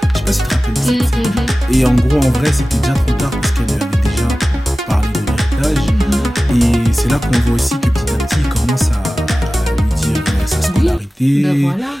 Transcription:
0.03 G#5, kick, closed hi-hat
0.15 G#1 D#5, closed hi-hat, low conga
0.27 B4, open hi-hat
0.39 F#4, closed hi-hat
0.51 C#2 D#5, kick, clap, closed hi-hat
0.64 G#4, closed hi-hat
0.76 C#2, open hi-hat
0.88 B4, closed hi-hat
1.00 C#2 C#4, kick, closed hi-hat
1.13 G#4, closed hi-hat
1.24 F4, open hi-hat, low conga
1.37 C#2 B3, closed hi-hat
1.49 G#4, kick, clap, closed hi-hat
1.61 C#4, closed hi-hat
1.73 G#1, open hi-hat
1.86 C#4, closed hi-hat
1.98 C#5, kick, closed hi-hat
2.10 C#2 G#4, closed hi-hat
2.22 F4, open hi-hat
2.35 B3, closed hi-hat
2.46 C#2 G#4, kick, clap, closed hi-hat
2.59 C#4, low conga
2.71 C#2, open hi-hat
2.83 F4, closed hi-hat
2.95 G#1 C#4, kick, closed hi-hat
3.08 G#4, closed hi-hat
3.20 F4, open hi-hat, low conga
3.32 G#1 B3, closed hi-hat
3.44 G#4, kick, clap, closed hi-hat
3.57 C#4, closed hi-hat
3.68 C#2, open hi-hat
3.81 C#4, closed hi-hat
3.93 C#5, kick, closed hi-hat
4.05 C#2 G#4, closed hi-hat, low conga
4.17 F4, open hi-hat
4.30 B3, closed hi-hat
4.42 C#2 G#4, kick, clap, closed hi-hat
4.54 C#4
4.66 C#2, open hi-hat
4.79 F4, closed hi-hat
4.90 C#2 C#4, kick, closed hi-hat
5.03 G#4, closed hi-hat
5.15 F4, open hi-hat, low conga
5.27 C#2 B3, closed hi-hat
5.39 G#4, kick, clap, closed hi-hat
5.52 C#4, closed hi-hat
5.63 G#1, open hi-hat
5.76 C#4, closed hi-hat
5.88 C#5, kick, closed hi-hat
6.00 C#2 G#4, closed hi-hat
6.12 F4, open hi-hat
6.25 B3, closed hi-hat
6.37 C#2 G#4, kick, clap, closed hi-hat
6.49 C#4, low conga
6.61 C#2, open hi-hat
6.74 F4, closed hi-hat
6.85 G#1 C#4, kick, closed hi-hat
6.98 G#4, closed hi-hat
7.10 F4, open hi-hat, low conga
7.22 G#1 B3, closed hi-hat
7.34 G#4, kick, clap, closed hi-hat
7.47 C#4, closed hi-hat
7.59 C#2, open hi-hat
7.71 C#4, closed hi-hat
7.83 C#5, kick, closed hi-hat
7.95 C#2 G#4, closed hi-hat, low conga
8.07 A#4, open hi-hat
8.20 F4, closed hi-hat
8.32 C#2 F4, kick, clap, closed hi-hat
8.44 C#4, closed hi-hat
8.56 C#2, open hi-hat
8.69 G#3, closed hi-hat
8.81 D#2 D#4, kick, closed hi-hat
8.93 closed hi-hat
9.05 A#3, open hi-hat, low conga
9.17 D#2 D#4, closed hi-hat
9.29 A#3, kick, clap, closed hi-hat
9.42 A#4, closed hi-hat, low conga
9.54 A#1 F#4, open hi-hat
9.66 A#4, closed hi-hat
9.78 D#4, kick, closed hi-hat
9.91 D#2, closed hi-hat
10.03 A#4, open hi-hat
10.15 D#4, closed hi-hat
10.27 D#2 A#3, kick, clap, closed hi-hat
10.40 D#4
10.51 D#2 F#4, open hi-hat
10.64 D#5, closed hi-hat
10.76 D#1 D#4, kick, closed hi-hat
10.88 closed hi-hat

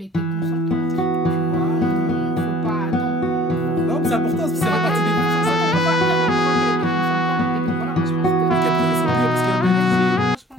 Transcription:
0.14 E3
0.42 E4
0.71 B3
0.98 F#4
1.25 E3
1.54 E4
1.82 B3
2.09 B3
2.37 E3
2.65 E4
2.93 B3
3.22 F#4
3.50 E3
3.77 E4
4.05 B3
4.33 B3
4.61 E3 F#4
4.90 G#4
5.17 B3
5.45 B3 A4
5.73 E3 B4
6.01 F#4
6.28 B3 G#4
6.56 B3
6.77 G#4
6.83 E3 F#4
7.39 B3
7.68 B3
7.96 E3
8.24 F#4
8.51 B3 E4
8.79 B3
9.06 B2 D#4
9.62 F#3 F#4
9.92 B3
10.18 B2 G#4

